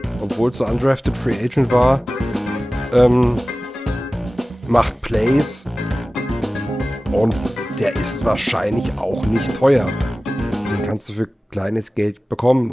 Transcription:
0.03 A#1, kick, closed hi-hat, shaker
0.15 snare, closed hi-hat, high conga, shaker
0.29 snare, closed hi-hat, muted conga, shaker
0.40 high conga, shaker
0.54 muted picked electric bass stroke, closed hi-hat, low conga
0.67 C#2, kick, snare, shaker
0.79 closed hi-hat, muted conga, shaker
0.93 shaker
1.05 A#1, kick, closed hi-hat, high conga
1.18 snare, shaker
1.30 snare, closed hi-hat, high conga, shaker
1.44 shaker
1.56 A#1, open hi-hat, muted conga, shaker
1.69 A1 C#4 G#4 C5, shaker
1.81 A#1, kick, closed hi-hat, muted conga, low conga, shaker
1.95 shaker
2.07 C#4 G#4 C5, muted picked electric bass stroke, closed hi-hat, muted conga, shaker
2.20 A#2, kick, snare, closed hi-hat, high conga, shaker
2.32 G#2, snare, closed hi-hat, muted conga, shaker
2.46 C#4 G#4 C#5, high conga, shaker
2.59 closed hi-hat, muted conga, low conga
2.72 C#2 C#4 G#4 C5, kick, snare, shaker
2.85 closed hi-hat, shaker
2.98 C#2, kick, shaker
3.10 closed hi-hat, high conga
3.23 C#2, kick, snare, shaker
3.36 snare, closed hi-hat, muted conga, high conga, shaker
3.48 C#4 G#4 C5, snare, shaker
3.62 snare, open hi-hat, muted conga, shaker
3.74 C#4 G#4 C#5, closed hi-hat, shaker
3.86 A#1 C#4 G#4 C5, kick, closed hi-hat, muted conga, low conga, shaker
4.00 shaker
4.12 A#1, kick, closed hi-hat, shaker
4.24 snare, closed hi-hat, high conga, shaker
4.38 snare, closed hi-hat, shaker
4.50 high conga, shaker
4.62 muted picked electric bass stroke, open hi-hat, low conga
4.75 C#2, kick, snare, shaker
4.87 closed hi-hat, muted conga, shaker
5.02 shaker
5.13 A#1, kick, closed hi-hat, high conga
5.26 C#4 G#4 C5, snare, shaker
5.39 snare, closed hi-hat, high conga, shaker
5.52 snare, shaker
5.65 A#1, open hi-hat, high conga, shaker
5.77 A1 C#4 G#4 C5, shaker
5.90 A#1 A#2, kick, closed hi-hat, muted conga, low conga, shaker
6.03 G#3 C4, shaker
6.15 C#3 G#3 C4 C#4 G#4 C5, muted picked electric bass stroke, closed hi-hat, muted conga, shaker
6.29 A#2, kick, snare, closed hi-hat, high conga, shaker
6.42 G#2, snare, closed hi-hat, muted conga, shaker
6.55 C#4 G#4 C#5, high conga, shaker
6.67 C#3 G#3 C4, open hi-hat, low conga
6.80 C#2 C#4 G#4 C5, kick, snare, shaker
6.92 closed hi-hat, shaker
7.06 C#2 C#3 G#3 C4, kick, shaker
7.17 A#2, closed hi-hat, high conga
7.31 C#2 C#3 G#3 C4, kick, snare, shaker
7.43 A#2, snare, closed hi-hat, high conga, shaker
7.56 C#4 G#4 C5, snare, shaker
7.70 C#3 G#3 C4, snare, open hi-hat, muted conga, shaker
7.82 G#3 C4 C#4 G#4 C#5, closed hi-hat, shaker
7.96 A#1 A#2 C#4 G#4 C5, kick, closed hi-hat, muted conga, low conga, shaker
8.08 G#3 C4, shaker
8.21 A#1 C#3 G#3 C4, kick, closed hi-hat, shaker
8.33 snare, closed hi-hat, high conga, shaker
8.46 snare, closed hi-hat, shaker
8.59 high conga, shaker
8.72 C#3 G#3 C4, muted picked electric bass stroke, closed hi-hat, low conga
8.85 C#2, kick, snare, shaker
8.97 closed hi-hat, shaker
9.10 C#3 G#3 C4, shaker
9.23 A#1 A#2, kick, closed hi-hat, muted conga, high conga
9.36 C#3 G#3 C4 C#4 G#4 C5, snare, shaker
9.48 G#3 C4, snare, closed hi-hat, high conga, shaker
9.62 A#2, snare, shaker
9.75 A#1 C#3 G#3 C4, open hi-hat, muted conga, shaker
9.87 A1 C#4 G#4 C5, closed hi-hat, shaker
10.00 A#1 A#2, kick, closed hi-hat, low conga, shaker
10.14 G#3 C4, shaker
10.26 C#3 G#3 C4 C#4 G#4 C5, muted picked electric bass stroke, closed hi-hat, shaker
10.38 A#2, kick, snare, high conga, shaker
10.52 G#2, snare, closed hi-hat, muted conga, shaker
10.65 C#4 G#4 C#5, high conga, shaker
10.78 C#3 G#3 C4, closed hi-hat, muted conga, low conga

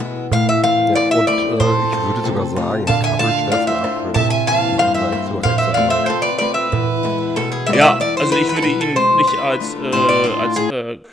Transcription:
Already playing: B2
0.00 G#3 B3 E4, darbuka tek
0.16 darbuka tek
0.31 A2 F5, darbuka dum
0.48 E5, darbuka tek
0.64 E3 A3 C4 F5, darbuka tek
0.80 darbuka tek
0.95 E2 D5, darbuka tek
1.11 E5
1.27 A3 C4 E4 D5, darbuka tek
1.44 darbuka tek
1.60 F2 A4 C5, darbuka dum
1.76 darbuka tek
1.92 A3 C4 F4, darbuka tek
2.24 C3, darbuka tek
2.41 darbuka tek
2.57 A3 C4 F4, darbuka tek
2.73 darbuka tek
2.87 D3 F5 A5, darbuka dum
3.04 E5 G#5, darbuka tek
3.19 A3 D4 F4 F5 A5, darbuka tek
3.37 darbuka tek
3.52 A2 D5 F5, darbuka tek
3.67 C5 E5
3.84 A3 D4 F4, darbuka tek
4.00 darbuka tek
4.14 C3 E5 A5, darbuka dum
4.30 E5 G#5, darbuka tek
4.47 E3 A#3 C4 F5 A5, darbuka tek
4.64 darbuka tek
4.79 G2 C5 F5, darbuka tek
4.94 C5 E5
5.12 A#3 C4 E4, darbuka tek
5.29 darbuka tek
5.43 F2 C5 F5, darbuka dum
5.58 C5 E5, darbuka tek
5.73 A3 D5 F5, darbuka tek
5.78 C4 F4
5.90 C5 E5, darbuka tek
6.06 C3 A4 C5, darbuka tek
6.22 B4 D5
6.38 A3 C4 F4 B4 D5, darbuka tek
6.54 B4 E5, darbuka tek
6.72 E2, darbuka dum
7.03 G#3 B3 E4, darbuka tek
7.36 B2 A4, darbuka tek
7.52 G#4
7.67 G#3 B3 E4 E5, darbuka tek
7.73 D5
7.81 E5
7.85 darbuka tek
8.00 E2 D5
8.17 C5
8.32 G#3 B3 E4 B4
8.49 B4
8.56 A4
8.62 B2 B4
8.81 A4
8.96 G#3 E4 C5
9.27 D3 B4
9.60 A3 D4 F4
9.92 A2 C5
10.09 D5
10.24 A3 D4 F4
10.56 A2 G#4

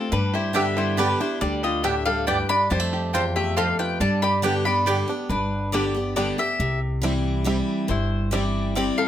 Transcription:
Already playing: C4 F4 A4
0.12 G2 G3 D4 B4
0.34 E4 G4 C5
0.53 D3 G3 B3 D4 G4 D5 E5 G5
0.77 G3 E4 C5
0.97 D3 G3 B3 D4 G4 B4 D5 G5
1.20 B3 D4 E4 G4 C5
1.41 D2 D3 G3 G4 D5
1.63 F4 G4 D#5
1.83 A2 B3 D4 G4 D5 E5 G5
2.06 G3 A4 F5
2.27 G2 B3 G4 B4 D5 G5
2.49 D4 D5 B5
2.70 F2 G3 C5 A5
2.80 A3
2.93 G4
3.13 E2 C4 F4 C5 G5 A5
3.36 A3 G4 E5
3.57 F2 C4 F4 G4 A4 C5 F5 A5
3.79 F4 B4 G5
4.00 G2 G3 D5 A5
4.22 G4 D5 B5
4.42 D3 G3 B3 D4 G4 B4 D5 G5
4.65 G3 B3 G4 D5 B5
4.86 D3 G3 B3 G4 D5 G5
5.08 B3 D4 G4
5.29 G1 G2 D4 B4
5.72 D3 G3 B3 D4 G4 D5
5.94 B3 G4
6.16 D3 G3 B3 D4 G4 D5
6.38 B3 G4 E5
6.60 C2 C3
7.02 E3 G3 C4 E4
7.44 E3 G3 C4 E4
7.88 G1 G2 E4 C5
8.31 E3 G3 C4 E4 G4 D5
8.75 E3 G3 C4 E4 G4 D5
8.98 A4 F5

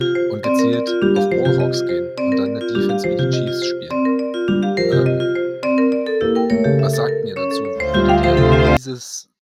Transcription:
0.01 F4
0.15 C5
0.44 C4 D5
0.59 A#4
0.73 D5
0.87 F4
1.02 G3 D4 G4
1.16 G4 F5
1.31 F3 C5
1.45 C3 F4 G4
1.60 D#5
1.74 F4
1.89 C5
2.18 C4 D5
2.32 A#4
2.46 D5
2.61 F4
2.75 G3 D4 G4
2.89 G4 F5
3.04 F3 C5
3.19 C3 F4 G4
3.33 D#5
3.47 F4
3.62 C5
3.90 C4 D5
4.05 A#4
4.19 D5
4.34 F4
4.48 G3 D4 G4
4.63 G4 F5
4.77 F3 A#4 C5
4.92 C3 F4 G4
5.06 D#5
5.20 F4
5.35 C5
5.63 C4 D5
5.78 A#4
5.92 D5
6.06 A4
6.21 A#3 E4 G4
6.35 A#4 G5
6.50 A3 A#4 C#5
6.64 C#3 G4 A4
6.79 E5
6.93 A4
7.09 A#4
7.36 C#4 C#5
7.51 A4
7.65 C#5
7.80 D2 F4 C5
7.94 G3 F4 G4
8.09 D4 F5 G5
8.23 F3 G4 C5 F5
8.37 C3 G4 A4
8.52 F4 E5
8.66 C4 D5

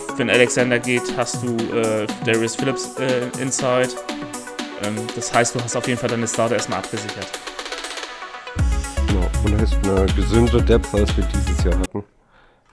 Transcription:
0.09 C#4 C#6, cross-stick, shaker
0.22 G#4
0.34 E4, open hi-hat, shaker
0.47 G#4, cross-stick, shaker
0.59 B3 D4, snare, shaker
0.72 F#4
0.84 B3, open hi-hat, shaker
0.97 F#4 B4, open hi-hat, shaker
1.09 B3, snare, shaker
1.22 D5, shaker
1.34 B3, mid tom, open hi-hat, shaker
1.47 F#4, shaker
1.59 B3, snare, shaker
1.72 D4 B4
1.84 B3, open hi-hat, shaker
1.97 D5, shaker
2.09 B3, snare, shaker
2.22 F#4, mid tom
2.34 B3, open hi-hat, shaker
2.47 B4, shaker
2.59 B3 F#4, snare, shaker
2.72 F#4
2.84 B3, open hi-hat, shaker
2.97 A4 B4, shaker
3.09 B3, snare, shaker
3.22 D5, shaker
3.34 B3, mid tom, open hi-hat, shaker
3.47 F#4, shaker
3.59 B3, snare, shaker
3.72 F#4 B4
3.84 B3, open hi-hat, shaker
3.97 D5, shaker
4.09 B3 D4, snare, shaker
4.22 F#4, mid tom
4.34 B3, open hi-hat, shaker
4.47 B4, shaker
4.59 B3 D4, snare, shaker
4.72 F#4
4.84 B3, snare, open hi-hat, shaker
4.97 F#4 B4, open hi-hat, shaker
5.09 B3, snare, shaker
5.22 D5, shaker
5.34 B3, snare, mid tom, open hi-hat, shaker
5.47 F#4, shaker
5.59 B3, snare, shaker
5.72 D4 B4
5.84 B3, snare, open hi-hat, shaker
5.97 D5, shaker
6.09 B3, snare, shaker
6.22 F#4, mid tom
6.34 B3, snare, open hi-hat, shaker
6.47 B4, shaker
6.59 B3 D4, snare, shaker
6.72 F#4, snare, shaker
6.84 B3, snare, open hi-hat, shaker
6.97 F#4 B4, snare, shaker
7.09 B3, snare, shaker
7.22 D5, snare, shaker
7.34 B3, snare, mid tom, open hi-hat, shaker
7.47 F#4, snare, shaker
7.59 B3, snare, shaker
7.65 snare
7.72 E4 B4, snare, shaker
7.78 snare
7.84 B3, snare, open hi-hat, shaker
7.90 snare
7.97 D5, snare, shaker
8.03 snare
8.09 B3
8.22 F#4, high tom
8.34 B3, mid tom
8.47 B4, mid tom
8.59 C#4, kick, cross-stick, crash, shaker
8.72 C#2 G#4, shaker
8.84 C#4, open hi-hat, shaker
8.97 C#2 E4 C#5, shaker
9.09 C#4, kick, cross-stick, clap, shaker
9.22 E5, shaker
9.34 C#2 C#4, mid tom, open hi-hat, shaker
9.47 C#2 G#4, cross-stick, shaker
9.59 C#4, kick, shaker
9.72 G#1 C#4 C#5, shaker
9.84 C#4, open hi-hat, shaker
9.97 C#2 E5, cross-stick, shaker
10.09 G#3 C#4, kick, clap, shaker
10.22 G#4, mid tom, shaker
10.34 C#2 C#4, cross-stick, open hi-hat, shaker
10.47 C#2 C#5, shaker
10.59 C#4, kick, shaker
10.72 C#2 G#4, shaker
10.84 C#4, cross-stick, open hi-hat, shaker
10.97 C#2 E4 C#5, shaker
11.09 C#4, kick, clap, shaker
11.22 E5, cross-stick, shaker
11.34 C#2 C#4, mid tom, open hi-hat, shaker
11.47 C#2 G#4, shaker
11.59 C#4, kick, shaker
11.72 G#1 C#4 C#5, cross-stick, shaker

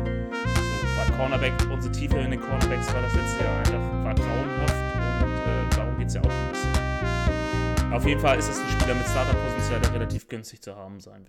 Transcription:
Already playing: A#1 A#3 C4 F4 C5
0.05 A#4 C5
0.31 C4 A#4
0.45 A#1 C5
0.56 F4, kick, clap
0.81 C2 A#4 C5
1.07 A#3 C4 F4 D5, kick
1.33 A#1 C5
1.60 A#1 F4, kick, clap
1.85 G#1 C4
2.10 A#1 A#3 C4 F4 A#4 C5, kick
2.37 C4 G4
2.51 A#1
2.55 G#4
2.62 F4, kick, clap
2.88 G#1 A#4 C5, clap
3.13 A#3 C4 F4 A#4, kick
3.39 G#1 D4 C5
3.65 A#1 C4 F4, kick, clap
3.91 A#1 C4
4.17 C2 G3 C4 D#4 C5, kick, crash
4.43 C4 G4
4.57 C2
4.69 D#5, kick, clap
4.94 A#1 G4
4.99 F4
5.19 G3 C4 D#4 C5 D#5, kick
5.24 D#4
5.46 A#1 G4
5.72 C2 C4, kick, clap
5.98 A#1 G4
6.23 C2 G3 C4 D#4 F4 C5, kick
6.28 D#4
6.50 C4 G4
6.63 C2
6.75 D#5, kick, clap
7.01 A#1 F4 G4
7.26 G3 C4 D#4 C5 D#5, kick
7.52 A#1 G4
7.78 C2 C4, kick, clap
8.04 G#1 G#3 C4 D#4 B4 C5, kick
8.12 C5
8.30 D#4 C5
8.56 C4 G4, tambourine
8.70 G#1
8.81 D#5, kick, clap
9.06 G#1 F4 G#4, tambourine
9.32 G#3 C4 D#4 C5 D#5, kick
9.58 G1 G#4, tambourine
9.84 G1 C4, kick, clap
10.10 G1, tambourine

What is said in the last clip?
So, weil Cornerback, unsere Tiefe in den Cornerbacks war das letzte Jahr einfach, war grauenhaft und äh, darum geht es ja auch ein bisschen. Auf jeden Fall ist es ein Spieler mit Starterpotenzial, der relativ günstig zu haben sein